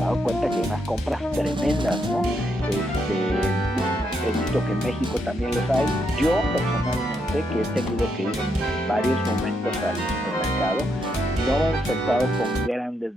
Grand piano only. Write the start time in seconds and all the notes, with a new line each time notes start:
0.49 G3 A#3 D4 D#4 F4
2.25 G3 A3 B3 D4 F#4
2.95 G3 A3 B3 D4 F#4
3.30 G3 A3 B3 D4 F#4
4.34 D#3 A3 B3 D4 G4
4.67 D#3 A3 B3 D4 G4
5.74 E3 G3 B3 D4 F#4
6.43 F3 A3 B3 D4 G4
7.49 F3 G#3 B3 D4 E4
7.84 G3 A3 B3 C4 G4
8.89 G3 A3 B3 C4 E4
9.26 G#3 A#3 C4 D#4 F#4
10.80 G3 A3 B3 D4 F#4
12.05 G3 A3 B3 D4 F#4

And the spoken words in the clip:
he dado cuenta que hay unas compras tremendas, ¿no? Este, pues, he visto que en México también los hay. Yo personalmente, que he tenido que ir en, en varios momentos al supermercado, no me he enfrentado con grandes